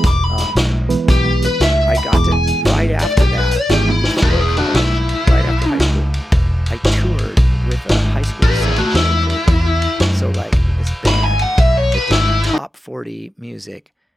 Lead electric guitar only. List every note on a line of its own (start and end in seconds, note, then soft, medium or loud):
0.06 0.24 D6 medium
0.24 0.50 B5 medium
1.10 1.43 G4 medium
1.45 1.61 B4 medium
1.62 1.95 E5 medium
1.98 2.13 B5 medium
2.15 2.31 D6 medium
2.32 2.59 G#5 medium
3.02 3.18 D5 medium
3.21 3.36 G4 medium
3.38 3.53 B4 medium
3.56 3.71 D5 medium
3.73 3.88 G4 medium
3.90 4.22 E4 medium
4.23 4.39 G#4 medium
4.23 4.40 B4 medium
4.39 4.56 E4 medium
4.39 4.57 G#4 medium
4.57 4.73 D4 medium
4.57 4.76 F#4 medium
4.76 5.77 E4 medium
8.43 8.60 G4 medium
8.43 8.61 B4 loud
8.60 8.77 E4 medium
8.60 8.77 G#4 medium
8.78 8.94 A3 medium
8.78 8.95 F#4 medium
8.96 9.97 E4 medium
11.07 11.23 B5 loud
11.24 11.40 G#5 medium
11.42 11.60 F#5 medium
11.60 11.77 E5 medium
11.77 11.94 C#5 medium
11.94 12.10 B4 medium
12.12 12.58 E4 medium